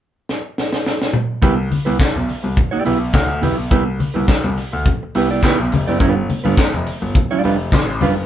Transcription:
0.29 snare
0.58 snare
0.73 snare
0.86 snare
1.02 snare
1.13 mid tom
1.42 grand piano C2, clean electric guitar B3 E4 G4 B4, kick, closed hi-hat, muted conga
1.57 muted clean electric guitar stroke
1.70 muted clean electric guitar stroke, open hi-hat, muted conga, high conga
1.85 grand piano C2, clean electric guitar B3 E4 G4 B4, high conga
2.00 kick, snare, clap, closed hi-hat, muted conga
2.15 grand piano B1, muted clean electric guitar stroke, low conga
2.29 open hi-hat, muted conga
2.43 grand piano C2, muted clean electric guitar stroke
2.57 muted clean electric guitar stroke, kick, closed hi-hat, muted conga, low conga
2.71 clean electric guitar B3 E4 G4 D5
2.85 grand piano B1, clean electric guitar B3 E4 G4 B4, open hi-hat, muted conga
3.01 muted clean electric guitar stroke
3.13 grand piano D2, muted clean electric guitar stroke, kick, snare, clap, closed hi-hat, high conga
3.29 muted clean electric guitar stroke
3.42 grand piano B1, clean electric guitar B3 E4 G4 B4, open hi-hat, high conga, low conga
3.58 muted clean electric guitar stroke
3.71 grand piano C2, clean electric guitar B3 E4 G4 B4, kick, closed hi-hat, muted conga
3.86 muted clean electric guitar stroke
3.99 muted clean electric guitar stroke, open hi-hat, muted conga, high conga
4.14 grand piano C2, clean electric guitar B3 E4 G4 B4, high conga
4.28 muted clean electric guitar stroke, kick, snare, clap, closed hi-hat, muted conga
4.44 grand piano C2, muted clean electric guitar stroke, low conga
4.57 open hi-hat, muted conga
4.72 grand piano D2, muted clean electric guitar stroke
4.85 muted clean electric guitar stroke, kick, closed hi-hat, low conga
5.03 muted clean electric guitar stroke
5.15 grand piano C2, clean electric guitar B3 E4 G4 B4, open hi-hat
5.31 clean electric guitar B3 E4 G4 D5
5.42 clean electric guitar B3 E4 G4 B4, kick, snare, clap, closed hi-hat, high conga
5.59 grand piano B1, muted clean electric guitar stroke
5.72 grand piano F1, muted clean electric guitar stroke, open hi-hat, muted conga, high conga, low conga
5.87 grand piano F#1, clean electric guitar B3 E4 G4 D5
6.00 grand piano G1, clean electric guitar G3 D4 F4 B4, kick, closed hi-hat, muted conga
6.17 muted clean electric guitar stroke
6.29 muted clean electric guitar stroke, open hi-hat, high conga
6.44 grand piano G1, clean electric guitar G3 D4 F4 B4, high conga
6.57 muted clean electric guitar stroke, kick, snare, clap, closed hi-hat
6.74 grand piano F1, muted clean electric guitar stroke, low conga
6.87 open hi-hat, muted conga
7.02 grand piano G1, muted clean electric guitar stroke
7.15 muted clean electric guitar stroke, kick, closed hi-hat, low conga
7.31 clean electric guitar G3 D4 F4 D5
7.44 grand piano F1, clean electric guitar G3 D4 F4 B4, open hi-hat
7.72 grand piano A1, muted clean electric guitar stroke, kick, snare, clap, closed hi-hat, high conga
7.88 muted clean electric guitar stroke
8.01 grand piano F#1, clean electric guitar G3 D4 F4 B4, open hi-hat, muted conga, high conga, low conga
8.17 muted clean electric guitar stroke

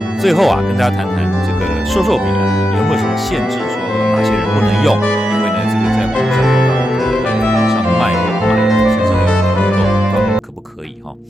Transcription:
Already playing: harpsichord A2, cello A2, violin E5
0.04 trumpet F#4
0.18 harpsichord B3 D4, trumpet G4
0.33 trumpet A4
0.46 harpsichord G2, cello G2, trumpet B4, violin D5
0.74 harpsichord B3 D4, trumpet G4
1.03 harpsichord F#2, cello F#2, trumpet A4, violin A5
1.18 trumpet F#4
1.31 harpsichord C4 D4, trumpet G4
1.47 trumpet A4
1.61 harpsichord D2, cello D2, trumpet B4
1.89 harpsichord C4 D4, trumpet C5
2.17 cello G2, harpsichord G2, trumpet B4, violin G5
2.47 harpsichord B3 D4 G4
2.74 cello A2, harpsichord A2, trumpet A4, violin F#5
3.02 harpsichord C4 E4, trumpet G4
3.31 harpsichord B2, cello B2, trumpet F#4, violin E5
3.47 trumpet G4
3.59 harpsichord C4 E4, trumpet A4
3.76 trumpet B4
3.88 harpsichord A2, cello A2, trumpet C5
4.16 harpsichord C4 E4, trumpet A4
4.44 harpsichord G#2, cello G#2, trumpet B4, violin G#5
4.61 trumpet G#4
4.73 harpsichord B3 E4, trumpet B4
4.89 trumpet C5
5.01 harpsichord G#3, cello G#3, trumpet D5, violin B5
5.29 harpsichord B3 E4, trumpet E5
5.56 harpsichord A2, cello A2, violin A5
5.84 harpsichord C4 E4 A4, violin F#5
6.13 cello C3, harpsichord C3, trumpet C5, violin E5
6.30 trumpet B4
6.42 harpsichord C4 E4 G4, trumpet A4
6.70 harpsichord B2, cello B2, trumpet G4
6.86 trumpet A4
6.99 harpsichord C4 E4 G4, trumpet B4
7.13 trumpet C5
7.25 cello A2, harpsichord A2, trumpet D5, violin G5
7.42 trumpet E5
7.56 harpsichord C4 E4 A4, trumpet D5
7.84 cello F2, harpsichord F2, trumpet C5, violin F5
8.13 harpsichord A3 D4 A4, trumpet B4
8.29 trumpet G4
8.41 cello A2, harpsichord A2, trumpet A4, violin C5
8.57 trumpet B4
8.70 harpsichord A3 D4 A4, trumpet C5
8.85 trumpet D5
8.98 harpsichord F#2, cello F#2, trumpet C5, violin D#5
9.13 trumpet B4
9.27 harpsichord A3 D#4 F#4, trumpet A4
9.43 trumpet C5
9.55 harpsichord G2, cello G2, trumpet B4, violin D5
9.72 trumpet D5
9.84 harpsichord D4 F4, trumpet C5
10.13 harpsichord A2, cello A2, trumpet B4, violin C5
10.28 trumpet A4

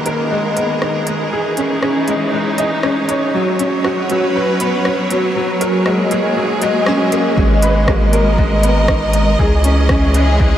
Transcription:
Already playing: string section D#3 F#4 G#4 A#4, upright piano G#3 A#3 B4
0.06 upright piano A#4, closed hi-hat
0.31 upright piano G#3
0.56 upright piano B3, closed hi-hat
0.82 upright piano D#4, cross-stick
1.07 upright piano G#3, closed hi-hat
1.31 string section E3, upright piano G#4
1.45 string section D#4
1.57 upright piano C#4, closed hi-hat
1.82 upright piano C#4, cross-stick
2.08 upright piano G#3, closed hi-hat
2.22 string section C#5
2.33 upright piano G#3
2.58 upright piano D#5, closed hi-hat
2.83 upright piano C#4, cross-stick
3.09 upright piano C#5, closed hi-hat
3.34 string section F#3, upright piano F#3
3.59 upright piano C#4, closed hi-hat
3.66 string section C#4
3.82 upright piano F#4, string section B4, cross-stick
4.10 upright piano F#3, closed hi-hat
4.36 upright piano B4
4.60 upright piano B3, closed hi-hat
4.85 upright piano B3, cross-stick
5.11 upright piano F#3, closed hi-hat
5.36 upright piano F#3
5.52 string section A#3 G#4
5.61 upright piano A#4, closed hi-hat
5.73 mid tom
5.86 upright piano G#3, cross-stick
6.11 upright piano G#4, closed hi-hat
6.37 upright piano F#3
6.62 upright piano G#3, closed hi-hat
6.86 upright piano C#4, cross-stick
7.12 upright piano A#3, closed hi-hat
7.37 analog synth bass G#1, string section G#3, upright piano G#3, kick
7.57 string section D#5
7.62 upright piano B4, closed hi-hat
7.88 upright piano A#3, kick, cross-stick
8.12 string section A#4, upright piano A#4, closed hi-hat
8.38 upright piano G#3, kick
8.63 upright piano B3, closed hi-hat
8.88 upright piano D#4, kick, cross-stick
9.13 upright piano G#3, closed hi-hat
9.39 analog synth bass C#2, string section E3, upright piano G#4, kick
9.45 string section C#4
9.64 upright piano C#4, closed hi-hat
9.82 string section G#4
9.89 upright piano C#4, kick, cross-stick
10.14 upright piano G#3, closed hi-hat
10.40 upright piano G#3, kick

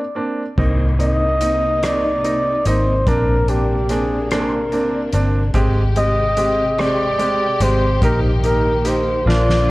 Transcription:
Already playing: flugelhorn D5
0.15 upright piano A#3 C4 D4
0.58 fingered electric bass C2, string section C3 A#3 D#4, upright piano A#3 C4 D#4, kick, crash
0.98 upright piano A#3 C4 D#4, flugelhorn D#5, closed hi-hat
1.41 upright piano A#3 C4 D#4, closed hi-hat
1.83 upright piano A#3 C4 D#4, flugelhorn D5, cross-stick, closed hi-hat
2.24 upright piano A#3 C4 D#4, closed hi-hat
2.65 fingered electric bass G#1, upright piano A#3 C4 D#4, flugelhorn C5, closed hi-hat
3.07 fingered electric bass A#1, string section C3 A#3 D4, upright piano A#3 C4 D4, flugelhorn A#4, kick, closed hi-hat
3.48 upright piano A#3 C4 D4, flugelhorn G4, closed hi-hat
3.89 upright piano A#3 C4 D4, flugelhorn G#4, cross-stick, closed hi-hat
4.31 upright piano A#3 C4 D4, flugelhorn A#4, cross-stick, closed hi-hat
4.72 upright piano A#3 C4 D4, closed hi-hat
5.12 fingered electric bass G1, upright piano A#3 C4 D4, closed hi-hat
5.54 fingered electric bass G#1, string section C3 G#3 G4, upright piano G#3 C4 G4, kick, closed hi-hat
5.96 upright piano G#3 C4 G4, flugelhorn D#5, closed hi-hat
6.37 upright piano G#3 C4 G4, closed hi-hat
6.78 upright piano G#3 C4 G4, flugelhorn D5, cross-stick, closed hi-hat
7.19 upright piano G#3 C4 G4, closed hi-hat
7.60 fingered electric bass G#1, upright piano G#3 C4 G4, flugelhorn C5, closed hi-hat
8.02 fingered electric bass A#1, string section D#3 A#3, upright piano A#3 D#4 G4, flugelhorn A#4, kick, closed hi-hat
8.43 upright piano A#3 D#4 G4, flugelhorn A#4, closed hi-hat
8.85 upright piano A#3 D#4 G4, flugelhorn C5, cross-stick, closed hi-hat
9.26 fingered electric bass A#1, string section D3 F4, upright piano A#3 D4 F4, flugelhorn D5, snare
9.49 snare

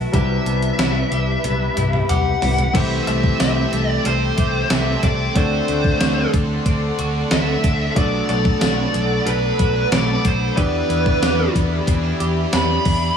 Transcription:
Already playing: clean electric guitar E3 A3 E4 F#4, ambient pad F#4 B4 E5 A5
0.12 fingered electric bass C2, grand piano C3 G3 E4 B4, clean electric guitar G3 G4, ambient pad G4 B4 B5, lead electric guitar E5, kick, closed hi-hat
0.46 fingered electric bass C2, clean electric guitar B3, closed hi-hat
0.62 closed hi-hat
0.78 fingered electric bass C2, clean electric guitar E4, snare, closed hi-hat, tambourine
1.11 fingered electric bass C2, clean electric guitar G4, closed hi-hat
1.44 fingered electric bass C2, clean electric guitar B3, closed hi-hat, high tom
1.76 fingered electric bass C2, clean electric guitar E4, closed hi-hat, mid tom
1.93 mid tom
2.09 fingered electric bass C2, clean electric guitar G4, lead electric guitar F#5, closed hi-hat, mid tom
2.42 fingered electric bass C2, clean electric guitar E4, floor tom, open hi-hat
2.58 closed hi-hat, floor tom
2.73 fingered electric bass C2, distorted electric guitar C3 G3 C4, clean electric guitar E3 G4, grand piano A3 C4 E4 G4 C5, ambient pad A4 E5 G5 C6, lead electric guitar E5, kick, closed hi-hat, crash
3.07 fingered electric bass C2, distorted electric guitar G3 C4, clean electric guitar A3, lead electric guitar E5, closed hi-hat
3.24 kick
3.40 fingered electric bass C2, clean electric guitar G4, lead electric guitar E5, snare, closed hi-hat, tambourine
3.72 fingered electric bass C2, clean electric guitar A3, closed hi-hat
3.92 lead electric guitar D5
4.03 fingered electric bass C2, distorted electric guitar C3, clean electric guitar C4, lead electric guitar C5, closed hi-hat
4.07 distorted electric guitar G3 C4
4.37 fingered electric bass C2, clean electric guitar G4, kick, closed hi-hat
4.70 fingered electric bass C2, clean electric guitar A3, lead electric guitar E5, snare, closed hi-hat, tambourine
5.02 fingered electric bass C2, clean electric guitar C4, lead electric guitar D5, kick, closed hi-hat
5.34 fingered electric bass D2, distorted electric guitar D3 A3 D4, clean electric guitar A3 F#4, grand piano C4 D4 F#4 A4 D5, lead electric guitar C5, ambient pad D5 F#5, kick, closed hi-hat
5.68 fingered electric bass D2, clean electric guitar A3, distorted electric guitar A3 D4, closed hi-hat
5.84 kick
6.00 fingered electric bass D2, clean electric guitar F#4, snare, closed hi-hat, tambourine
6.34 fingered electric bass D2, clean electric guitar A3, kick, closed hi-hat
6.64 fingered electric bass D2, distorted electric guitar D3, clean electric guitar C4, kick, closed hi-hat
6.68 distorted electric guitar A3 D4
6.99 fingered electric bass D2, clean electric guitar F#4, closed hi-hat
7.31 fingered electric bass D2, clean electric guitar A3, lead electric guitar E5, snare, closed hi-hat, tambourine
7.63 fingered electric bass D2, clean electric guitar C4, kick, closed hi-hat
7.95 fingered electric bass B1, grand piano B2 D4 F#4 A4 D5, distorted electric guitar B2 F#3, clean electric guitar A3 F#4, ambient pad D5 B5, lead electric guitar D5, kick, closed hi-hat
7.99 distorted electric guitar B3
8.28 fingered electric bass B1, distorted electric guitar F#3 B3, clean electric guitar A3, lead electric guitar D5, closed hi-hat
8.45 kick
8.61 fingered electric bass B1, clean electric guitar F#4, lead electric guitar D5, snare, closed hi-hat, tambourine
8.94 fingered electric bass B1, clean electric guitar A3, closed hi-hat
9.25 fingered electric bass B1, distorted electric guitar B2, clean electric guitar D4, lead electric guitar B4, closed hi-hat
9.29 distorted electric guitar F#3
9.59 fingered electric bass B1, clean electric guitar F#4, kick, closed hi-hat
9.92 fingered electric bass B1, clean electric guitar A3, lead electric guitar D5, snare, closed hi-hat, tambourine
10.24 fingered electric bass B1, clean electric guitar D4, lead electric guitar C5, kick, closed hi-hat
10.56 fingered electric bass E2, distorted electric guitar E3 B3 E4, clean electric guitar E3 G4, grand piano B3 D4 E4 G4 D5, ambient pad G4 E5, lead electric guitar B4, kick, closed hi-hat
10.89 fingered electric bass E2, clean electric guitar B3, distorted electric guitar B3 E4, closed hi-hat
11.06 kick
11.22 fingered electric bass E2, clean electric guitar G4, snare, closed hi-hat, tambourine
11.55 fingered electric bass E2, clean electric guitar B3, kick, closed hi-hat
11.85 fingered electric bass E2, distorted electric guitar E3, clean electric guitar C4, kick, closed hi-hat
11.90 distorted electric guitar B3 E4
12.03 clean electric guitar D4
12.20 fingered electric bass E2, clean electric guitar G4, closed hi-hat
12.53 fingered electric bass E2, clean electric guitar B3, lead electric guitar B5, snare, closed hi-hat, tambourine
12.85 fingered electric bass E2, clean electric guitar D4, kick, open hi-hat

